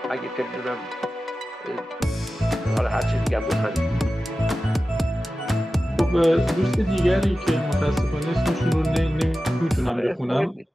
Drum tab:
CC |----------------|x---------------|----------------|----------------|
HH |----------------|x-x-x-x-x-x-x-x-|x-x-x-x-x-x-x-x-|x-x-x-x-x-x-x-x-|
CP |----------------|----x-------x---|----x-------x---|----x-------x---|
SD |----------------|----o-------o---|----o-------o---|----o-------o---|
BD |----------------|o-----o---o-----|o-----o-o-----o-|o-----o---o-----|

CC |----------------|
HH |x-x-x-xxx-xxx-o-|
CP |----x-------x---|
SD |----o-------o---|
BD |o-----o-o-o---o-|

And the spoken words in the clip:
اگه که می‌دونم حالا هر چیز دیگر بود همین بود. خب دوست دیگری که متاسفانه اسمشون رو نمی‌تونم آره، بخونم.